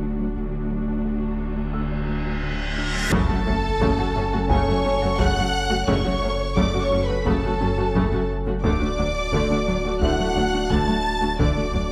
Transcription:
Already playing: D1 D2 D4 F#4 F#5 F#6
0.03 D4
0.19 F#3
0.36 D1 D2 D3 D4 F#4, reverse cymbal
0.71 F#3
0.88 D4
1.05 D3
1.40 A3
1.57 A3
1.73 D3 E6
1.92 D4
2.09 A3
2.26 F#3
2.43 D3
2.78 D4
2.95 F#3
3.11 F#1 F#2 C#3 F#3 A3 C#4 A4 A5, taiko, impact
3.29 F#2 A3 F#4
3.46 F#1 F#2 F#3 A3 C#4
3.81 F#1 F#2 C#3 F#3 A3, taiko
3.99 F#2 A3 F#4
4.16 F#1 F#2 F#3 A3 C#4
4.33 F#2 A3 F#4
4.50 F#1 F#2 C#3 F#3 A3 C#5 G#5 C#6, taiko
4.67 F#2 A3 F#4
4.85 F#1 F#2 F#3 C#4
5.02 F#2 A3 F#4
5.18 F#1 F#2 C#3 F#3 A3 F#5 F#6, taiko
5.35 F#2 A3 F#4
5.69 F#2 A3 F#4
5.87 F#1 F#2 C#3 F#3 A3 C#4 A4 C#5 C#6, taiko
6.05 F#2 A3 F#4
6.22 F#1 F#2 F#3 A3 C#4
6.57 F#1 F#2 C#3 F#3 A3 D5 D6, taiko
6.74 F#2 A3 F#4
6.81 C#5 C#6
6.92 F#1 F#2 F#3 A3 C#4
7.03 B4 B5
7.09 F#2 A3 F#4
7.25 F#1 F#2 C#3 F#3 A3 A4 A5, taiko
7.43 F#2 A3 F#4
7.61 F#1 F#2 F#3 C#4
7.78 F#2 A3 F#4
7.95 F#1 F#2 C#3 F#3 A3, taiko
8.12 F#2 A3 F#4
8.46 F#2 A3 F#4
8.63 D1 D2 D3 A3 D4 F#4 D5 D6, taiko
8.81 D2 A3 D4 F#4
8.98 D2 F#3 D4
9.32 D2 D3 A3, taiko
9.50 D2 A3 D4 F#4
9.67 D2 F#3 D4
9.84 D2 A3 D4 F#4
10.01 D2 D3 A3 E4 E5 F#5 F#6, taiko
10.18 D2 F#3 A3 F#4
10.35 D2 F#3 A3 D4
10.53 D2 A3 D4 F#4
10.70 D2 D3 A3 A5 A6, taiko
10.87 D2 F#3 A3 F#4
11.22 D2 A3 D4 F#4
11.39 D1 D2 D3 A3 D4 F#4 D5 D6, taiko
11.56 D2 A3 D4 F#4
11.73 D2 F#3 D4

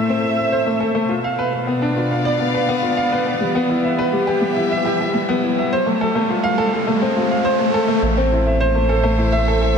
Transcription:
Already playing: A2 A3 E4 A4 C5 E5, riser
0.09 C4
0.24 E4
0.38 E5
0.52 C5
0.66 A3
0.80 A4
0.95 A3
1.09 B2 F4
1.24 F5
1.39 B4
1.53 B3 B4
1.61 D5
1.67 B3
1.82 D4
1.96 F4
2.11 F5
2.25 D5
2.40 B3
2.54 B4
2.69 B3
2.83 F4
2.97 F5
3.12 B4
3.27 B4
3.40 E3 G3
3.55 B3
3.69 E4
3.77 G4
3.84 E5
3.99 B4
4.13 G3
4.19 E5
4.27 G4
4.41 G3
4.56 E4
4.71 E5
4.85 G4
5.00 G4
5.14 G3
5.29 B3
5.43 E4
5.58 E5
5.73 C5
5.86 A3
6.01 A4
6.15 A3
6.30 F4
6.44 F5
6.58 A4
6.73 A4
6.87 A3
7.02 C4
7.16 F4
7.31 F5
7.45 C5
7.59 A3
7.74 A4
7.88 A3
8.02 A1 A2 A3
8.17 C4
8.32 E4
8.45 A3 E5
8.60 C5
8.67 C5
8.75 A3
8.89 A4
9.03 A3 E5
9.18 E4
9.32 E5
9.48 A4
9.62 A4

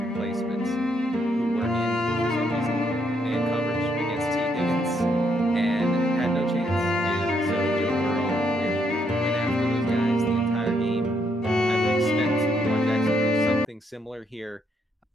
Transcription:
Already playing: G3 A#3
0.15 G3 A#3
0.60 C4
1.13 G3 A#3
1.62 A#2 F4
2.07 D3
2.30 D#4
2.50 D3 A#3 D4
2.59 C4
2.65 D4
2.90 A#3 C4
3.32 D3 A#3 D4
3.74 D3
3.97 D#4
4.15 D3 D4
4.56 F3 C4
4.99 F3 A#3
5.39 A#3
5.79 F3 A#3 C4
6.23 F3 A#3
6.66 G2 F4
7.09 G3
7.29 D#4
7.48 G3 A#3 D4
7.88 D3 C4
8.28 G3 A#3 D4
8.68 G3
8.89 D#4
9.08 A#2 D4
9.47 G3 C4
9.87 G3 A#3
10.27 A#3
10.66 G3 A#3
11.05 G3
11.44 A2 F#4
11.84 C4
12.05 D#4
12.24 C4 D4
12.65 A3 C4
13.06 C4 D4
13.47 C4

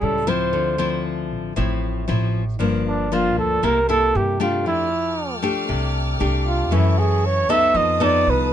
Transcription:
Already playing: A2 G3 C#4 E4
0.01 C#2 A4
0.27 F3 C4 E4 C5
0.53 D2 D3
0.78 F3 C4 E4
1.31 A1
1.56 A1 A2 F3 C4 E4
2.08 A1 F3 C4 E4
2.59 G1 G2 F3 A#3 D4
2.88 D4
3.12 F3 A#3 D4 F4
3.37 D2 A4
3.63 C2 C3 A#3 E4 A4 A#4
3.89 A#3 E4 A4
4.15 G2 G4
4.40 A3 D4 F4 G4
4.66 F2 F3 E4 A4 G5 D6 F6
5.42 C2 A3 D4 G4
5.69 C2 C3
6.20 C2 A3 D4 G4
6.47 F4
6.71 F#2 E3 A3 C#4 E4 E5 F#5 C#6
6.99 G#4
7.26 C#5
7.49 C#2 B3 D#4 A4 E5
7.74 F2 F3 B4 D#5 F5 A5 D#6
8.00 B3 D#4 A4 D5
8.27 C2 B4

